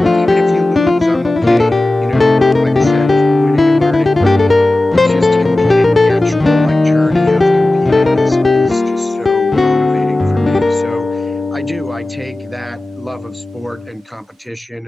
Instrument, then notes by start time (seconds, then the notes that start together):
nylon-string guitar
0.00 F3 A3
0.04 D4 F4
0.28 G4
0.76 D4
0.87 F4
1.01 E4
1.14 C4
1.25 D4
1.36 E4
1.42 A#2 A#3
1.47 D4 F4
1.60 A4
1.72 G4
2.13 C3 A3
2.18 D#4 A4
2.41 G4
2.55 A#4
2.67 A4
2.76 G4
2.80 D3 A#3
2.85 D4 F4
3.09 G4
3.58 E4
3.81 F4
3.93 E4
4.06 G4
4.16 G2 F4
4.23 A#3 D4 G4
4.39 A4
4.50 A#4
4.92 A2 F3 C4
4.98 C5
5.09 A#4
5.22 A4
5.45 A#4
5.58 A4
5.64 A#2 F3
5.69 D4 G4
5.84 A#4
5.96 A4
6.10 G4
6.22 F4
6.32 D#4
6.40 D#3 G3
6.44 A#3 D4
6.68 D#4
7.10 D3 F3
7.15 A#3 F4
7.27 A4
7.41 G4
7.86 C3 G3 D#4
7.92 A4
8.06 A#4
8.18 A4
8.32 F4
8.45 G4
8.65 D3 G3
8.70 A#3 F4
9.26 G4
9.52 D3 A3 C4
9.58 F#4
10.20 G2
10.37 A#3
10.46 D4
10.55 G4
10.62 A#4